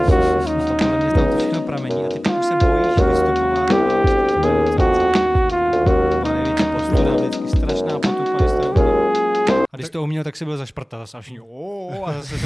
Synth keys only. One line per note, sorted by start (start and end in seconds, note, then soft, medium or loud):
0.00 0.05 D#2 medium
0.00 0.09 A#3 medium
0.00 0.10 B3 medium
0.05 1.15 D#2 medium
0.05 1.16 F#3 medium
0.05 1.12 G#3 medium
0.09 1.17 A#3 medium
0.09 1.18 C#4 medium
0.09 0.18 E4 medium
0.18 1.22 F5 medium
1.10 1.21 F3 medium
1.10 2.92 G#3 medium
1.17 2.94 F#3 medium
1.17 2.94 B3 medium
1.17 2.96 C#4 medium
1.24 2.97 D#4 medium
2.96 3.69 D#2 medium
2.96 3.69 F#3 medium
2.96 3.70 G#3 medium
2.96 3.71 A#3 medium
3.01 3.71 C#4 medium
3.01 3.72 F5 medium
3.67 4.41 G3 medium
3.67 4.41 B3 medium
3.67 4.42 C4 medium
3.72 4.43 D4 medium
3.72 4.44 E4 medium
4.35 5.80 D#2 medium
4.35 5.82 D#3 medium
4.40 5.83 A#3 medium
4.40 5.84 B3 medium
4.46 5.86 C#4 medium
4.46 5.87 D#4 medium
5.83 6.93 D#2 medium
5.83 6.88 F#3 medium
5.83 6.91 G#3 medium
5.83 6.95 A#3 medium
5.89 6.96 C#4 medium
5.89 6.97 F5 medium
6.89 8.69 F#3 medium
6.89 8.71 G#3 medium
6.96 8.72 B3 medium
6.96 8.74 C#4 medium
7.02 8.76 D#4 medium
8.74 9.47 F#3 medium
8.74 9.48 G#3 medium
8.74 9.49 A#3 medium
8.79 9.50 C#4 medium
8.79 9.50 F4 medium
9.47 9.65 G3 medium
9.47 9.65 C4 medium
9.51 9.65 D4 medium
9.51 9.65 E4 medium